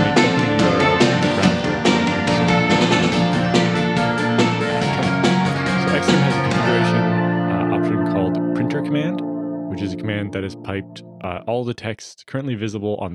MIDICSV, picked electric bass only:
0, 0, Header, 1, 2, 480
1, 0, Start_track
1, 0, Key_signature, -2, "major"
1, 0, Tempo, 423131
1, 1628, Time_signature, 4, 2, 24, 8
1, 14728, End_track
2, 0, Start_track
2, 0, Title_t, "Picked electric bass"
2, 0, Program_c, 0, 34
2, 0, Note_on_c, 0, 38, 106
2, 247, Note_off_c, 0, 38, 0
2, 427, Note_on_c, 0, 38, 99
2, 724, Note_off_c, 0, 38, 0
2, 914, Note_on_c, 0, 38, 102
2, 1108, Note_off_c, 0, 38, 0
2, 1146, Note_on_c, 0, 36, 92
2, 1343, Note_off_c, 0, 36, 0
2, 1387, Note_on_c, 0, 31, 108
2, 1780, Note_off_c, 0, 31, 0
2, 1864, Note_on_c, 0, 31, 105
2, 2159, Note_off_c, 0, 31, 0
2, 2346, Note_on_c, 0, 31, 98
2, 2542, Note_off_c, 0, 31, 0
2, 2575, Note_on_c, 0, 34, 91
2, 2775, Note_off_c, 0, 34, 0
2, 2820, Note_on_c, 0, 34, 94
2, 3018, Note_off_c, 0, 34, 0
2, 3064, Note_on_c, 0, 33, 106
2, 3260, Note_off_c, 0, 33, 0
2, 3300, Note_on_c, 0, 33, 89
2, 3497, Note_off_c, 0, 33, 0
2, 3541, Note_on_c, 0, 34, 86
2, 3738, Note_off_c, 0, 34, 0
2, 3777, Note_on_c, 0, 34, 81
2, 3976, Note_off_c, 0, 34, 0
2, 4025, Note_on_c, 0, 34, 81
2, 4220, Note_off_c, 0, 34, 0
2, 4261, Note_on_c, 0, 34, 86
2, 4458, Note_off_c, 0, 34, 0
2, 4499, Note_on_c, 0, 34, 93
2, 4697, Note_off_c, 0, 34, 0
2, 4739, Note_on_c, 0, 46, 75
2, 4937, Note_off_c, 0, 46, 0
2, 4981, Note_on_c, 0, 34, 91
2, 5178, Note_off_c, 0, 34, 0
2, 5226, Note_on_c, 0, 34, 85
2, 5421, Note_off_c, 0, 34, 0
2, 5462, Note_on_c, 0, 30, 83
2, 5659, Note_off_c, 0, 30, 0
2, 5704, Note_on_c, 0, 30, 68
2, 5901, Note_off_c, 0, 30, 0
2, 5946, Note_on_c, 0, 30, 80
2, 6142, Note_off_c, 0, 30, 0
2, 6184, Note_on_c, 0, 30, 81
2, 6381, Note_off_c, 0, 30, 0
2, 6426, Note_on_c, 0, 30, 85
2, 6623, Note_off_c, 0, 30, 0
2, 6663, Note_on_c, 0, 42, 72
2, 6861, Note_off_c, 0, 42, 0
2, 6903, Note_on_c, 0, 30, 82
2, 7101, Note_off_c, 0, 30, 0
2, 7148, Note_on_c, 0, 30, 67
2, 7344, Note_off_c, 0, 30, 0
2, 7389, Note_on_c, 0, 34, 73
2, 12826, Note_off_c, 0, 34, 0
2, 14728, End_track
0, 0, End_of_file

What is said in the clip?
make opening URLs in the browser when you select them in the uh, terminal. So Xterm has a configuration uh, option called printer command, which is a command that has piped uh, all the text currently visible on